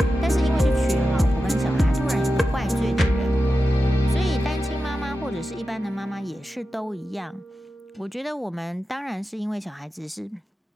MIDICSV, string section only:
0, 0, Header, 1, 2, 480
1, 0, Start_track
1, 0, Key_signature, -3, "minor"
1, 0, Tempo, 600000
1, 479, Time_signature, 4, 2, 24, 8
1, 6812, End_track
2, 0, Start_track
2, 0, Title_t, "String section"
2, 0, Program_c, 0, 48
2, 0, Note_on_c, 0, 48, 86
2, 0, Note_on_c, 0, 55, 77
2, 0, Note_on_c, 0, 58, 75
2, 0, Note_on_c, 0, 63, 75
2, 0, Note_on_c, 0, 67, 74
2, 2367, Note_off_c, 0, 48, 0
2, 2367, Note_off_c, 0, 55, 0
2, 2368, Note_off_c, 0, 63, 0
2, 2370, Note_off_c, 0, 67, 0
2, 2371, Note_off_c, 0, 58, 0
2, 2393, Note_on_c, 0, 63, 75
2, 2395, Note_on_c, 0, 55, 75
2, 2395, Note_on_c, 0, 58, 72
2, 2395, Note_on_c, 0, 67, 86
2, 2397, Note_on_c, 0, 48, 82
2, 4924, Note_off_c, 0, 63, 0
2, 4925, Note_off_c, 0, 55, 0
2, 4925, Note_off_c, 0, 58, 0
2, 4925, Note_off_c, 0, 67, 0
2, 4926, Note_off_c, 0, 48, 0
2, 6812, End_track
0, 0, End_of_file